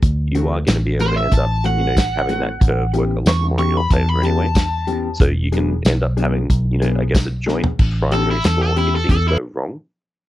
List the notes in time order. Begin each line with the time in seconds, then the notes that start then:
0.02 D2, kick, closed hi-hat
0.35 E3 A3 C4 F#4, closed hi-hat
0.67 A1, snare, closed hi-hat, tambourine
1.00 E3 A3 C4 F#4 C5, closed hi-hat
1.17 E5
1.32 A1 A5, kick, closed hi-hat
1.64 E3 A3 C4 F#4 F#5, closed hi-hat
1.97 kick, snare, closed hi-hat, tambourine
2.29 E3 A3 C4 F#4, closed hi-hat
2.61 A1, kick, closed hi-hat
2.94 E3 B3 C#4 G4, closed hi-hat
3.26 E2 C#6, snare, closed hi-hat, tambourine
3.58 E3 B3 C#4 G4 C#6, closed hi-hat
3.77 B5
3.90 E2 A5, kick, closed hi-hat
4.09 B5
4.22 E3 B3 C#4 G4 A5, closed hi-hat
4.55 kick, snare, closed hi-hat, tambourine
4.87 E3 B3 C#4 G4, closed hi-hat
5.20 E1, kick, closed hi-hat
5.52 F#3 B3 D4 G#4, closed hi-hat
5.85 B1, snare, closed hi-hat, tambourine
6.17 F#3 B3 D4 G#4, closed hi-hat
6.50 B1, kick, closed hi-hat
6.82 F#3 B3 D4 G#4, closed hi-hat
7.15 kick, snare, closed hi-hat, tambourine
7.47 F#3 B3 D4 G#4, snare
7.64 floor tom
7.79 A1, kick, crash
8.11 E3 B3 C#4 G4 A4, closed hi-hat
8.31 E4
8.44 E2 A4, snare, closed hi-hat, tambourine
8.63 A4
8.76 E3 B3 C#4 E4 G4, closed hi-hat
8.96 A4
9.09 E2 A4, kick, closed hi-hat
9.28 E4